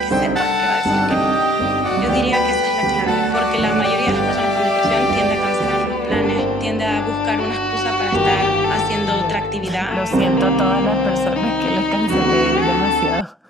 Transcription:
0.10 C2 C3 D3 G3 C4 D#4 C5 G5 C6
0.35 A4 F#5 A5
0.85 G1 G2 D3 G3 C4 D#4
1.10 C2 C3 D3 G3 C4 D#4 G4 D#5 G5
1.59 G1 G2 D3 G3 C4 D#4
1.85 F#4 D5 F#5
1.91 B1
1.97 C2
2.03 C#2
2.08 D2 D3 G3 B3 G4 D5 G5
2.32 B4 G5 B5
2.83 D2 D3 G3 B3 G4
3.06 D2 D3 F#3 A3 F#4 A4 F#5 A5
3.31 F#4 D5 F#5
3.57 A1 A2 D3 F#3 A3 F#4
3.82 G4 D5 G5
4.07 G1 G2 D3 G3 B3 G4
4.26 D#5
4.34 E5
4.84 D2 D3 G3 B3 G4
5.09 G1 G2 D3 G3 B3 G4 D5
5.36 B4
5.60 D2 D3 G3 B3 G4
5.87 B3 D5
6.10 G1 G2 D3 G3 A#3 D4
6.14 A#4
6.38 C4
6.88 D4
7.39 F#4
8.12 G1 G2 D#3 G3 A#3 G4
8.16 G4
8.40 G4
8.64 A4
9.88 A3
10.11 C2 C3 D#3 G3 C4
10.15 G4
10.37 A#3
10.85 C4
11.36 D#4
12.10 D2 D3 A3 C4 F#4
12.61 A4

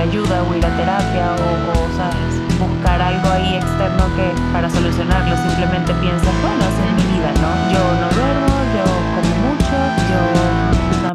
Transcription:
Already playing: A1 A2 E3 A3 C4 C5
0.24 A1 A2 E3 A3, snare, ride
0.61 E2 A2 E3 A3 C4 F#5, kick, ride
0.99 A1 A2 E3 A3, snare, ride
1.36 D2 C4 E5, ride
1.73 E1 E2 B2 E3 G3 B3 E4 B4, kick, snare, ride
2.11 E1 E2 B2 E3, ride
2.48 E1 E2 B2 E3 G3, snare, ride
2.86 B1 E2 B2 E3 B3, kick, ride
2.92 F#5
3.23 E1 E2 B2 E3, snare, ride
3.61 E1 B3 E5, ride
3.98 E1 E2 B2 E3 D4 B4, kick, snare, ride
4.36 E1 E2 B2 E3, ride
4.72 E1 E2 B2 E3 G3, snare, ride
5.11 B1 E2 B2 E3 B3 F#5, kick, ride
5.48 E1 E2 B2 E3, snare, ride
5.85 B1 B3 E5, ride
6.21 A1 A2 E3 A3 C4 E4 C5, kick, snare, crash
6.61 A1 A2 E3 A3, snare, ride
6.98 A1 A2 E3 A3, snare, ride
7.35 E2 A2 E3 A3 C4 F#5, kick, snare, ride
7.72 A1 A2 E3 A3, snare, ride
8.11 A1 C4 E5, snare, ride
8.48 A1 A2 E3 A3 C5, kick, snare, ride
8.86 A1 A2 E3 A3, snare, ride
9.23 A1 A2 E3 A3, snare, ride
9.60 E2 A2 E3 A3 C4 G5, kick, snare, ride
9.98 A1 A2 E3 A3, snare, ride
10.34 A1 C4 F#5, snare, ride
10.72 E1 E2 B2 E3 G3 B3 E4 E5, kick, snare
10.91 snare

